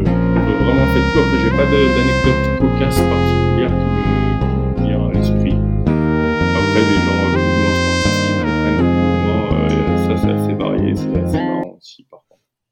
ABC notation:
X:1
M:4/4
L:1/16
Q:1/4=82
K:Bbdor
V:1 name="Trumpet"
B8 c6 A2- | A4 A6 z6 | B8 c6 B2 | A4 A6 z6 |]
V:2 name="Nylon-string guitar"
[F,D]2 F,2 C2 F,2 D2 C2 F,2 C2 | [F,A]2 A,2 C2 A,2 A2 C2 A,2 C2 | [B,G]2 B,2 E2 B,2 G2 E2 B,2 E2 | [CA]2 C2 D E C2 A2 E2 C2 E2 |]
V:3 name="Steel-string acoustic guitar"
[B,,F,CDF]4 [F,CDF]2 [CDF]2 [F,CDF]2 [CDF]2 [F,CDF]4 | [F,,C,F,A,CF]4 [F,A,CF]2 [F,A,CF]2 [F,A,CF]2 [F,A,CF]2 [F,A,CF]4 | [E,B,EG]4 [E,B,EG]2 [B,EG]2 [E,B,EG]2 [B,EG]2 [E,B,EG]4 | [F,,C,E,A,CF]4 [E,A,CF]2 [E,A,CF]2 [E,A,CF]2 [E,A,CF]2 [E,A,CF]4 |]
V:4 name="Fingered electric bass" clef=bass
B,,,3 C,, D,,2 C,,6 D,,2 B,,,2 | F,,,4 F,,,2 A,,,2 C,,2 B,,,2 A,,,2 A,,,2 | E,,3 F,, G,,2 F,,6 G,,2 E,,2 | F,,4 E,,2 F,,2 A,,2 z G,, z F,, F,2 |]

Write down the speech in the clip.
vraiment fait de tout. Après, j'ai pas d'anecdote cocasse particulière qui me vient à l'esprit. Après, des gens plus ou moins sportifs qui comprennent plus ou moins, euh, ça c'est assez varié, c'est assez marrant aussi par.